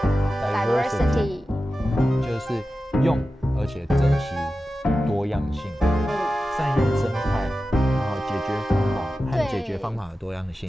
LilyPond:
<<
  \new Staff \with { instrumentName = "Bandoneon" } { \time 4/4 \key c \minor \tempo 4 = 125 << { d''8 d''2 r4 d''8 | f''16 ees''16 f''8 g''8 r2 ees''8 | g''16 f''16 g''8 aes''8 r2 c''8 | d''16 c''16 d''4. f''8. g''8. d''8 |
c''2. r8 c''8 | } \\ { <g' b'>8 <g' b'>2 r4. | c''2 r2 | des''2 r2 | <f' aes'>8 <f' aes'>4. c''8. <b' d''>4~ <b' d''>16 |
<ees' g'>2. r4 | } >> }
  \new Staff \with { instrumentName = "Grand piano" } { \clef bass \time 4/4 \key c \minor <g,, g, d g b g'>8 r4. <d, d g b g'>8 r8 <g,, g,>8 r32 a,,32 bes,,32 b,,32 | <c, c ees g c' g'>8 r4. <c, c ees aes c' aes'>8 r8 <c, c>8 r8 | <des, des f aes des' aes'>8 r4. <d, d f bes f'>8 r8 <d, d>8 r8 | <d, d f aes f'>8 r4. <g,, g, ees g c' g'>8 r8 <g,, g,>8 r8 |
<c, c ees g c' g'>8 r4. <g,, g, ees g c' g'>8 r8 <c, c>8 r8 | }
  \new Staff \with { instrumentName = "Upright bass" } { \clef bass \time 4/4 \key c \minor g,,16. r4. r32 d,16. r8 r32 g,,16. r16 a,,32 bes,,32 b,,32 | c,16. r4. r32 c,16. r8 r32 c,16. r8 r32 | des,16. r4. r32 d,16. r8 r32 d,16. r8 r32 | d,16. r4. r32 g,,16. r8 r32 g,,16. r8 r32 |
c,16. r4. r32 g,,16. r8 r32 c,16. r8 r32 | }
>>